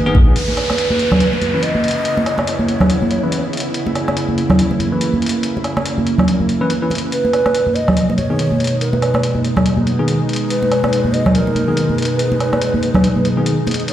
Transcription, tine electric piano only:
0, 0, Header, 1, 2, 480
1, 0, Start_track
1, 0, Tempo, 422535
1, 409, Time_signature, 4, 2, 24, 8
1, 15823, End_track
2, 0, Start_track
2, 0, Title_t, "Tine electric piano"
2, 0, Program_c, 0, 4
2, 71, Note_on_c, 0, 51, 100
2, 71, Note_on_c, 0, 59, 93
2, 71, Note_on_c, 0, 68, 110
2, 194, Note_off_c, 0, 51, 0
2, 194, Note_off_c, 0, 59, 0
2, 194, Note_off_c, 0, 68, 0
2, 1751, Note_on_c, 0, 52, 72
2, 1751, Note_on_c, 0, 61, 66
2, 1751, Note_on_c, 0, 71, 81
2, 1974, Note_off_c, 0, 52, 0
2, 1975, Note_off_c, 0, 61, 0
2, 1975, Note_off_c, 0, 71, 0
2, 3673, Note_on_c, 0, 52, 74
2, 3673, Note_on_c, 0, 71, 81
2, 3674, Note_on_c, 0, 61, 67
2, 3896, Note_off_c, 0, 52, 0
2, 3896, Note_off_c, 0, 61, 0
2, 3896, Note_off_c, 0, 71, 0
2, 5594, Note_on_c, 0, 52, 71
2, 5594, Note_on_c, 0, 71, 81
2, 5595, Note_on_c, 0, 61, 68
2, 5816, Note_off_c, 0, 52, 0
2, 5816, Note_off_c, 0, 71, 0
2, 5817, Note_off_c, 0, 61, 0
2, 7511, Note_on_c, 0, 71, 107
2, 7512, Note_on_c, 0, 52, 92
2, 7512, Note_on_c, 0, 61, 87
2, 7634, Note_off_c, 0, 71, 0
2, 7635, Note_off_c, 0, 52, 0
2, 7635, Note_off_c, 0, 61, 0
2, 7751, Note_on_c, 0, 61, 83
2, 7751, Note_on_c, 0, 71, 98
2, 7752, Note_on_c, 0, 52, 92
2, 7874, Note_off_c, 0, 71, 0
2, 7875, Note_off_c, 0, 52, 0
2, 7875, Note_off_c, 0, 61, 0
2, 9431, Note_on_c, 0, 51, 75
2, 9431, Note_on_c, 0, 59, 66
2, 9431, Note_on_c, 0, 68, 80
2, 9654, Note_off_c, 0, 59, 0
2, 9655, Note_off_c, 0, 51, 0
2, 9655, Note_off_c, 0, 68, 0
2, 11350, Note_on_c, 0, 51, 73
2, 11350, Note_on_c, 0, 59, 68
2, 11351, Note_on_c, 0, 68, 83
2, 11574, Note_off_c, 0, 51, 0
2, 11574, Note_off_c, 0, 59, 0
2, 11574, Note_off_c, 0, 68, 0
2, 13270, Note_on_c, 0, 68, 82
2, 13271, Note_on_c, 0, 51, 73
2, 13271, Note_on_c, 0, 59, 68
2, 13494, Note_off_c, 0, 51, 0
2, 13494, Note_off_c, 0, 59, 0
2, 13494, Note_off_c, 0, 68, 0
2, 15192, Note_on_c, 0, 51, 74
2, 15192, Note_on_c, 0, 68, 82
2, 15193, Note_on_c, 0, 59, 69
2, 15415, Note_off_c, 0, 51, 0
2, 15415, Note_off_c, 0, 59, 0
2, 15415, Note_off_c, 0, 68, 0
2, 15823, End_track
0, 0, End_of_file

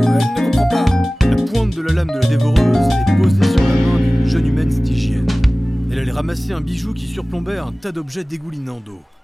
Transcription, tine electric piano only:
0, 0, Header, 1, 2, 480
1, 0, Start_track
1, 0, Tempo, 677124
1, 616, Time_signature, 4, 2, 24, 8
1, 5901, End_track
2, 0, Start_track
2, 0, Title_t, "Tine electric piano"
2, 0, Program_c, 0, 4
2, 0, Note_on_c, 0, 53, 71
2, 0, Note_on_c, 0, 58, 62
2, 0, Note_on_c, 0, 60, 70
2, 0, Note_on_c, 0, 61, 64
2, 0, Note_on_c, 0, 68, 82
2, 47, Note_on_c, 0, 79, 61
2, 129, Note_off_c, 0, 53, 0
2, 131, Note_off_c, 0, 58, 0
2, 132, Note_off_c, 0, 60, 0
2, 135, Note_off_c, 0, 61, 0
2, 135, Note_off_c, 0, 68, 0
2, 148, Note_off_c, 0, 79, 0
2, 159, Note_on_c, 0, 80, 80
2, 260, Note_on_c, 0, 53, 59
2, 263, Note_on_c, 0, 58, 55
2, 265, Note_off_c, 0, 80, 0
2, 265, Note_on_c, 0, 60, 53
2, 269, Note_on_c, 0, 61, 57
2, 273, Note_on_c, 0, 63, 70
2, 293, Note_on_c, 0, 72, 47
2, 391, Note_off_c, 0, 72, 0
2, 408, Note_on_c, 0, 77, 73
2, 412, Note_off_c, 0, 53, 0
2, 414, Note_off_c, 0, 58, 0
2, 415, Note_off_c, 0, 60, 0
2, 417, Note_off_c, 0, 61, 0
2, 419, Note_off_c, 0, 63, 0
2, 501, Note_on_c, 0, 53, 59
2, 501, Note_on_c, 0, 58, 52
2, 505, Note_on_c, 0, 60, 53
2, 510, Note_off_c, 0, 77, 0
2, 511, Note_on_c, 0, 61, 51
2, 514, Note_on_c, 0, 70, 65
2, 531, Note_on_c, 0, 80, 75
2, 630, Note_off_c, 0, 80, 0
2, 647, Note_on_c, 0, 79, 75
2, 731, Note_off_c, 0, 53, 0
2, 731, Note_off_c, 0, 58, 0
2, 733, Note_off_c, 0, 60, 0
2, 736, Note_off_c, 0, 61, 0
2, 738, Note_off_c, 0, 70, 0
2, 782, Note_off_c, 0, 79, 0
2, 858, Note_on_c, 0, 53, 72
2, 862, Note_on_c, 0, 58, 68
2, 867, Note_on_c, 0, 60, 66
2, 868, Note_on_c, 0, 61, 66
2, 873, Note_on_c, 0, 68, 76
2, 1012, Note_off_c, 0, 53, 0
2, 1014, Note_off_c, 0, 58, 0
2, 1017, Note_off_c, 0, 60, 0
2, 1017, Note_off_c, 0, 61, 0
2, 1020, Note_off_c, 0, 68, 0
2, 1100, Note_on_c, 0, 61, 26
2, 1112, Note_on_c, 0, 65, 27
2, 1156, Note_off_c, 0, 61, 0
2, 1162, Note_off_c, 0, 65, 0
2, 1213, Note_on_c, 0, 61, 25
2, 1228, Note_on_c, 0, 67, 29
2, 1272, Note_off_c, 0, 61, 0
2, 1279, Note_off_c, 0, 67, 0
2, 1481, Note_on_c, 0, 75, 62
2, 1585, Note_off_c, 0, 75, 0
2, 1595, Note_on_c, 0, 73, 58
2, 1703, Note_off_c, 0, 73, 0
2, 1711, Note_on_c, 0, 74, 60
2, 1815, Note_on_c, 0, 53, 74
2, 1819, Note_off_c, 0, 74, 0
2, 1821, Note_on_c, 0, 58, 63
2, 1822, Note_on_c, 0, 60, 66
2, 1826, Note_on_c, 0, 61, 68
2, 1829, Note_on_c, 0, 68, 82
2, 1831, Note_on_c, 0, 75, 67
2, 1941, Note_off_c, 0, 75, 0
2, 1950, Note_on_c, 0, 77, 67
2, 2048, Note_off_c, 0, 53, 0
2, 2051, Note_off_c, 0, 58, 0
2, 2051, Note_off_c, 0, 60, 0
2, 2053, Note_off_c, 0, 61, 0
2, 2055, Note_off_c, 0, 68, 0
2, 2059, Note_off_c, 0, 77, 0
2, 2068, Note_on_c, 0, 79, 69
2, 2175, Note_on_c, 0, 53, 57
2, 2178, Note_on_c, 0, 58, 56
2, 2180, Note_on_c, 0, 60, 53
2, 2186, Note_on_c, 0, 61, 52
2, 2186, Note_on_c, 0, 63, 65
2, 2209, Note_off_c, 0, 79, 0
2, 2330, Note_off_c, 0, 53, 0
2, 2332, Note_off_c, 0, 58, 0
2, 2332, Note_off_c, 0, 60, 0
2, 2336, Note_off_c, 0, 61, 0
2, 2336, Note_off_c, 0, 63, 0
2, 2413, Note_on_c, 0, 53, 65
2, 2419, Note_on_c, 0, 58, 59
2, 2420, Note_on_c, 0, 60, 60
2, 2426, Note_on_c, 0, 61, 60
2, 2429, Note_on_c, 0, 70, 71
2, 2505, Note_off_c, 0, 53, 0
2, 2514, Note_on_c, 0, 53, 66
2, 2517, Note_off_c, 0, 58, 0
2, 2525, Note_on_c, 0, 58, 54
2, 2531, Note_off_c, 0, 60, 0
2, 2539, Note_on_c, 0, 60, 58
2, 2541, Note_off_c, 0, 61, 0
2, 2542, Note_off_c, 0, 70, 0
2, 2551, Note_on_c, 0, 61, 60
2, 2565, Note_on_c, 0, 68, 66
2, 5480, Note_off_c, 0, 53, 0
2, 5486, Note_off_c, 0, 58, 0
2, 5493, Note_off_c, 0, 60, 0
2, 5498, Note_off_c, 0, 61, 0
2, 5505, Note_off_c, 0, 68, 0
2, 5901, End_track
0, 0, End_of_file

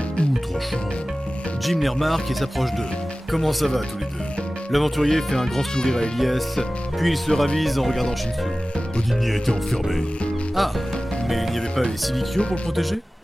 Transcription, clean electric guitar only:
0, 0, Header, 1, 2, 480
1, 0, Start_track
1, 0, Key_signature, -5, "minor"
1, 0, Tempo, 364742
1, 465, Time_signature, 4, 2, 24, 8
1, 17037, End_track
2, 0, Start_track
2, 0, Title_t, "Clean electric guitar"
2, 0, Program_c, 0, 27
2, 0, Note_on_c, 0, 75, 89
2, 180, Note_off_c, 0, 75, 0
2, 233, Note_on_c, 0, 68, 74
2, 298, Note_off_c, 0, 68, 0
2, 472, Note_on_c, 0, 70, 85
2, 714, Note_on_c, 0, 73, 89
2, 716, Note_off_c, 0, 70, 0
2, 945, Note_off_c, 0, 73, 0
2, 950, Note_on_c, 0, 72, 79
2, 1172, Note_off_c, 0, 72, 0
2, 1195, Note_on_c, 0, 70, 77
2, 1414, Note_off_c, 0, 70, 0
2, 1424, Note_on_c, 0, 73, 92
2, 2096, Note_off_c, 0, 73, 0
2, 2165, Note_on_c, 0, 73, 94
2, 2604, Note_off_c, 0, 73, 0
2, 2641, Note_on_c, 0, 75, 89
2, 2859, Note_off_c, 0, 75, 0
2, 2876, Note_on_c, 0, 73, 85
2, 3096, Note_off_c, 0, 73, 0
2, 3114, Note_on_c, 0, 75, 80
2, 3180, Note_off_c, 0, 75, 0
2, 3363, Note_on_c, 0, 77, 93
2, 4028, Note_off_c, 0, 77, 0
2, 4326, Note_on_c, 0, 70, 84
2, 4766, Note_off_c, 0, 70, 0
2, 4804, Note_on_c, 0, 73, 77
2, 5246, Note_off_c, 0, 73, 0
2, 5285, Note_on_c, 0, 73, 86
2, 5351, Note_off_c, 0, 73, 0
2, 5527, Note_on_c, 0, 75, 84
2, 5767, Note_off_c, 0, 75, 0
2, 5774, Note_on_c, 0, 73, 82
2, 5985, Note_off_c, 0, 73, 0
2, 6001, Note_on_c, 0, 73, 78
2, 6221, Note_off_c, 0, 73, 0
2, 6230, Note_on_c, 0, 70, 71
2, 7191, Note_off_c, 0, 70, 0
2, 7191, Note_on_c, 0, 68, 71
2, 7620, Note_off_c, 0, 68, 0
2, 8148, Note_on_c, 0, 73, 98
2, 8165, Note_on_c, 0, 70, 74
2, 8598, Note_off_c, 0, 73, 0
2, 8607, Note_off_c, 0, 70, 0
2, 8644, Note_on_c, 0, 72, 93
2, 8650, Note_on_c, 0, 65, 73
2, 9086, Note_off_c, 0, 72, 0
2, 9089, Note_off_c, 0, 65, 0
2, 9114, Note_on_c, 0, 70, 91
2, 9123, Note_on_c, 0, 65, 75
2, 9561, Note_off_c, 0, 70, 0
2, 9565, Note_off_c, 0, 65, 0
2, 9605, Note_on_c, 0, 65, 67
2, 9608, Note_on_c, 0, 70, 90
2, 10046, Note_off_c, 0, 70, 0
2, 10047, Note_off_c, 0, 65, 0
2, 10074, Note_on_c, 0, 73, 108
2, 10084, Note_on_c, 0, 70, 78
2, 10140, Note_off_c, 0, 73, 0
2, 10150, Note_off_c, 0, 70, 0
2, 10308, Note_on_c, 0, 77, 111
2, 10323, Note_on_c, 0, 73, 86
2, 10757, Note_off_c, 0, 77, 0
2, 10765, Note_off_c, 0, 73, 0
2, 10786, Note_on_c, 0, 75, 91
2, 10796, Note_on_c, 0, 72, 66
2, 11018, Note_off_c, 0, 72, 0
2, 11025, Note_on_c, 0, 73, 95
2, 11037, Note_off_c, 0, 75, 0
2, 11039, Note_on_c, 0, 70, 75
2, 11512, Note_off_c, 0, 73, 0
2, 11512, Note_on_c, 0, 72, 95
2, 11698, Note_off_c, 0, 72, 0
2, 11706, Note_off_c, 0, 70, 0
2, 11976, Note_on_c, 0, 72, 94
2, 11992, Note_on_c, 0, 68, 75
2, 12438, Note_off_c, 0, 68, 0
2, 12465, Note_on_c, 0, 63, 69
2, 12469, Note_on_c, 0, 70, 85
2, 12478, Note_off_c, 0, 72, 0
2, 12914, Note_off_c, 0, 70, 0
2, 12915, Note_off_c, 0, 63, 0
2, 12941, Note_on_c, 0, 68, 93
2, 12957, Note_on_c, 0, 63, 71
2, 13391, Note_off_c, 0, 68, 0
2, 13400, Note_off_c, 0, 63, 0
2, 13429, Note_on_c, 0, 68, 91
2, 13435, Note_on_c, 0, 63, 72
2, 13875, Note_off_c, 0, 68, 0
2, 13879, Note_off_c, 0, 63, 0
2, 13911, Note_on_c, 0, 70, 93
2, 13921, Note_on_c, 0, 65, 68
2, 13977, Note_off_c, 0, 70, 0
2, 13986, Note_off_c, 0, 65, 0
2, 14147, Note_on_c, 0, 73, 92
2, 14153, Note_on_c, 0, 70, 72
2, 14594, Note_off_c, 0, 73, 0
2, 14597, Note_off_c, 0, 70, 0
2, 14631, Note_on_c, 0, 77, 94
2, 14632, Note_on_c, 0, 73, 66
2, 14850, Note_off_c, 0, 77, 0
2, 14854, Note_off_c, 0, 73, 0
2, 14866, Note_on_c, 0, 77, 97
2, 14877, Note_on_c, 0, 73, 79
2, 15535, Note_off_c, 0, 77, 0
2, 15541, Note_off_c, 0, 73, 0
2, 15829, Note_on_c, 0, 73, 97
2, 15837, Note_on_c, 0, 70, 70
2, 16273, Note_off_c, 0, 73, 0
2, 16277, Note_off_c, 0, 70, 0
2, 16304, Note_on_c, 0, 72, 91
2, 16309, Note_on_c, 0, 65, 70
2, 16750, Note_off_c, 0, 72, 0
2, 16753, Note_off_c, 0, 65, 0
2, 16792, Note_on_c, 0, 65, 70
2, 16802, Note_on_c, 0, 70, 93
2, 17037, Note_off_c, 0, 65, 0
2, 17037, Note_off_c, 0, 70, 0
2, 17037, End_track
0, 0, End_of_file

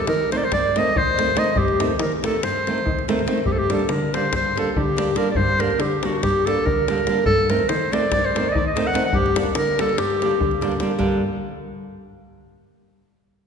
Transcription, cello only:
0, 0, Header, 1, 2, 480
1, 0, Start_track
1, 0, Key_signature, -2, "minor"
1, 0, Tempo, 422833
1, 1765, Time_signature, 9, 3, 24, 8
1, 7752, Tempo, 415225
1, 15421, End_track
2, 0, Start_track
2, 0, Title_t, "Cello"
2, 0, Program_c, 0, 42
2, 84, Note_on_c, 0, 51, 103
2, 385, Note_off_c, 0, 51, 0
2, 587, Note_on_c, 0, 43, 83
2, 887, Note_off_c, 0, 43, 0
2, 1090, Note_on_c, 0, 51, 89
2, 1240, Note_off_c, 0, 51, 0
2, 1767, Note_on_c, 0, 43, 102
2, 2065, Note_off_c, 0, 43, 0
2, 2262, Note_on_c, 0, 51, 103
2, 2560, Note_off_c, 0, 51, 0
2, 2757, Note_on_c, 0, 43, 75
2, 3055, Note_off_c, 0, 43, 0
2, 3249, Note_on_c, 0, 51, 91
2, 3401, Note_off_c, 0, 51, 0
2, 3925, Note_on_c, 0, 43, 98
2, 4223, Note_off_c, 0, 43, 0
2, 4422, Note_on_c, 0, 50, 104
2, 4719, Note_off_c, 0, 50, 0
2, 4923, Note_on_c, 0, 43, 77
2, 5218, Note_off_c, 0, 43, 0
2, 5418, Note_on_c, 0, 50, 97
2, 5566, Note_off_c, 0, 50, 0
2, 6089, Note_on_c, 0, 43, 116
2, 6383, Note_off_c, 0, 43, 0
2, 6578, Note_on_c, 0, 50, 101
2, 6872, Note_off_c, 0, 50, 0
2, 7074, Note_on_c, 0, 43, 95
2, 7366, Note_off_c, 0, 43, 0
2, 7564, Note_on_c, 0, 50, 89
2, 7710, Note_off_c, 0, 50, 0
2, 8256, Note_on_c, 0, 43, 120
2, 8548, Note_off_c, 0, 43, 0
2, 8756, Note_on_c, 0, 51, 98
2, 9047, Note_off_c, 0, 51, 0
2, 9247, Note_on_c, 0, 43, 85
2, 9540, Note_off_c, 0, 43, 0
2, 9746, Note_on_c, 0, 51, 89
2, 9890, Note_off_c, 0, 51, 0
2, 10411, Note_on_c, 0, 43, 111
2, 10706, Note_off_c, 0, 43, 0
2, 10909, Note_on_c, 0, 50, 94
2, 11203, Note_off_c, 0, 50, 0
2, 11395, Note_on_c, 0, 43, 85
2, 11692, Note_off_c, 0, 43, 0
2, 11887, Note_on_c, 0, 50, 87
2, 12037, Note_off_c, 0, 50, 0
2, 12556, Note_on_c, 0, 43, 86
2, 12814, Note_off_c, 0, 43, 0
2, 15421, End_track
0, 0, End_of_file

